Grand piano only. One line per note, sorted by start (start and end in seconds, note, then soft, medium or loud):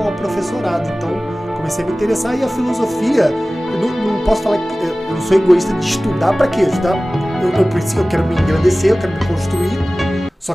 0.00 1.84 A2 soft
0.00 0.28 F3 soft
0.00 0.64 F4 soft
0.00 1.08 A4 soft
0.00 0.07 D5 soft
0.07 0.46 D5 soft
0.28 1.26 F3 medium
0.48 0.87 D5 soft
0.68 1.85 F4 soft
0.88 1.67 D5 soft
1.08 1.46 A4 soft
1.28 1.86 F3 soft
1.48 1.87 A4 soft
1.68 1.88 D5 soft
1.88 5.06 A2 medium
2.08 2.87 E3 soft
2.29 3.85 B3 soft
2.48 3.26 A4 soft
2.68 3.07 E4 soft
2.88 3.47 E3 soft
3.08 4.28 E4 soft
3.28 4.07 A4 soft
3.48 4.48 E3 medium
3.68 5.06 B4 soft
3.89 5.06 B3 soft
4.09 4.89 A4 soft
4.29 4.68 E4 soft
4.49 5.08 E3 soft
4.69 5.09 E4 soft
4.90 5.10 A4 soft
5.10 6.68 A2 medium
5.30 6.10 F#3 soft
5.51 6.69 A3 soft
5.71 6.50 F#4 soft
5.91 6.30 C#4 soft
6.11 6.71 F#3 soft
6.31 6.71 C#4 soft
6.31 6.51 C#5 medium
6.52 6.72 F#4 soft
6.52 6.71 E5 soft
6.72 8.34 E2 soft
6.72 6.91 F#5 medium
6.93 7.74 B2 soft
6.93 7.12 F#5 soft
7.13 8.34 E3 soft
7.13 7.33 G#5 medium
7.34 8.16 B3 soft
7.34 7.54 F#5 soft
7.54 7.95 G#3 soft
7.54 8.34 E4 medium
7.54 8.40 E5 medium
7.54 7.94 F#5 medium
7.75 8.36 B2 soft
7.96 8.36 G#3 soft
7.96 8.35 G#5 soft
8.17 8.37 B3 soft
8.37 9.55 G#3 soft
8.37 9.55 A3 soft
8.37 9.56 C#4 medium
8.37 9.56 F#4 soft
8.37 9.55 C#5 medium
9.99 10.29 C#4 medium
9.99 10.29 C#5 medium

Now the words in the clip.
ao professorado. Então comecei a me interessar. E a filosofia, eu não, não posso falar que eu eu não sou egoísta de estudar para quê? Estudar, eu, eu, preciso, eu quero me engrandecer, eu quero me construir. Só